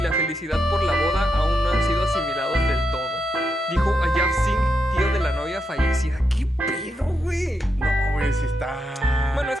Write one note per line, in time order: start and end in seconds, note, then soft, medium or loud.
0.10 0.24 E4 medium
0.10 0.24 G4 medium
0.10 0.24 C5 medium
0.52 1.09 E1 loud
0.52 2.19 D5 loud
0.90 1.04 E4 medium
0.90 1.05 G4 medium
0.90 1.05 B4 medium
1.13 1.31 F#1 medium
1.33 1.70 G1 medium
1.71 2.10 A1 loud
1.71 1.85 E4 medium
1.71 1.86 G4 medium
1.71 1.86 B4 medium
2.14 3.72 E5 loud
2.53 2.92 B1 medium
2.53 2.67 E4 medium
2.53 2.67 G4 medium
2.53 2.67 B4 medium
3.34 3.48 E4 medium
3.34 3.48 G4 medium
3.34 3.49 B4 medium
3.76 4.33 C2 loud
3.76 5.01 C5 loud
4.15 4.29 E4 medium
4.15 4.29 G4 medium
4.15 4.29 C5 medium
4.37 4.55 A1 medium
4.57 4.94 B1 medium
4.97 5.35 C2 medium
4.97 5.10 E4 medium
4.97 5.11 G4 medium
4.97 5.11 C5 loud
4.97 5.19 D5 medium
5.20 5.96 E5 medium
5.78 6.16 C2 medium
5.78 5.91 E4 medium
5.78 5.91 G4 medium
5.78 5.92 C5 medium
6.20 6.57 B1 medium
6.59 6.72 E4 medium
6.59 6.73 G4 medium
6.59 6.73 C5 medium
7.01 7.57 E1 loud
7.62 7.80 F#1 medium
7.81 8.19 G1 medium
7.81 8.20 G4 medium
8.21 8.59 A1 loud
8.21 9.01 B4 loud
9.02 9.40 B1 medium
9.02 9.42 A4 loud
9.43 9.59 G4 medium